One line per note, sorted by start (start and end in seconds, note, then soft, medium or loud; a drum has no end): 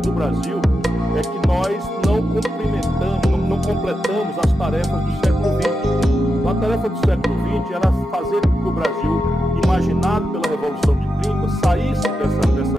0.00 1.99 F3 medium
0.00 1.99 A#3 medium
0.00 2.00 C4 medium
0.00 2.00 C#4 medium
0.00 2.01 G#4 medium
0.00 3.20 A#4 medium
0.00 12.77 F5 medium
0.00 1.22 G#5 medium
0.00 3.20 C#6 medium
0.00 closed hi-hat medium
0.04 0.39 A#1 loud
0.43 closed hi-hat medium
0.64 0.81 C2 medium
0.64 kick medium
0.84 1.19 A#1 loud
0.84 cross-stick loud
0.84 closed hi-hat medium
1.23 6.00 G5 medium
1.23 closed hi-hat medium
1.44 1.61 C2 medium
1.44 kick medium
1.64 closed hi-hat medium
1.84 muted fretless electric bass stroke soft
2.03 2.39 A#1 medium
2.03 3.21 F3 medium
2.03 3.24 A#3 soft
2.03 3.23 C4 medium
2.03 3.24 C#4 soft
2.03 3.23 D#4 medium
2.03 kick medium
2.03 closed hi-hat medium
2.42 cross-stick loud
2.42 closed hi-hat medium
2.64 2.81 G#1 medium
2.83 3.19 E1 medium
2.83 closed hi-hat medium
3.22 3.76 F1 loud
3.22 5.99 F3 medium
3.22 5.99 G#3 medium
3.22 6.01 G#3 medium
3.22 5.20 C4 medium
3.22 5.20 D#4 medium
3.22 5.20 G4 medium
3.22 6.01 D#6 medium
3.22 kick loud
3.22 closed hi-hat medium
3.63 closed hi-hat medium
3.84 muted fretless electric bass stroke soft
4.04 cross-stick loud
4.04 closed hi-hat medium
4.43 5.13 G1 medium
4.43 kick medium
4.43 closed hi-hat medium
4.84 closed hi-hat medium
5.23 5.59 G1 medium
5.23 5.43 D#4 medium
5.23 5.42 C5 medium
5.23 kick medium
5.23 closed hi-hat medium
5.43 5.63 G4 medium
5.43 5.62 D#5 medium
5.62 5.83 D#4 medium
5.62 5.83 C5 medium
5.62 cross-stick loud
5.62 closed hi-hat medium
5.84 6.01 G#1 medium
5.84 6.02 C4 medium
5.84 6.04 G#4 medium
6.02 6.38 A#1 medium
6.02 9.19 F3 medium
6.02 9.19 A#3 medium
6.02 9.19 C4 medium
6.02 9.20 C#4 medium
6.02 9.60 G#4 medium
6.02 9.20 G#4 medium
6.02 9.59 A#5 medium
6.02 9.60 C#6 medium
6.02 kick medium
6.02 closed hi-hat medium
6.44 6.79 A#1 medium
7.03 7.21 C2 medium
7.03 kick medium
7.24 7.59 A#1 loud
7.24 cross-stick loud
7.83 8.01 C2 medium
7.83 kick medium
8.24 muted fretless electric bass stroke soft
8.43 8.79 A#1 medium
8.43 kick medium
8.85 cross-stick loud
9.04 9.21 G#1 medium
9.24 9.59 E1 medium
9.62 10.16 F1 loud
9.62 12.39 F3 medium
9.62 12.39 G#3 medium
9.62 12.77 G#3 medium
9.62 12.39 C4 medium
9.62 11.60 D#4 medium
9.62 11.60 G4 medium
9.62 12.41 G5 medium
9.62 12.41 D#6 medium
9.62 kick loud
9.62 closed hi-hat medium
10.03 closed hi-hat medium
10.24 muted fretless electric bass stroke soft
10.44 cross-stick loud
10.44 closed hi-hat medium
10.83 11.53 G1 medium
10.83 kick medium
10.83 closed hi-hat medium
11.24 closed hi-hat medium
11.63 11.98 G1 medium
11.63 12.02 D#4 medium
11.63 12.02 C5 medium
11.63 kick medium
11.63 closed hi-hat medium
12.02 12.23 G4 medium
12.02 12.23 D#5 medium
12.02 cross-stick loud
12.02 closed hi-hat medium
12.24 12.41 G#1 medium
12.24 12.62 D#4 medium
12.24 12.62 C5 medium
12.42 12.77 A#1 loud
12.42 12.77 F3 medium
12.42 12.77 A#3 medium
12.42 12.77 C4 medium
12.42 12.77 C#4 medium
12.42 12.77 G#4 medium
12.42 12.77 A#5 medium
12.42 12.77 C#6 medium
12.42 kick loud
12.42 closed hi-hat medium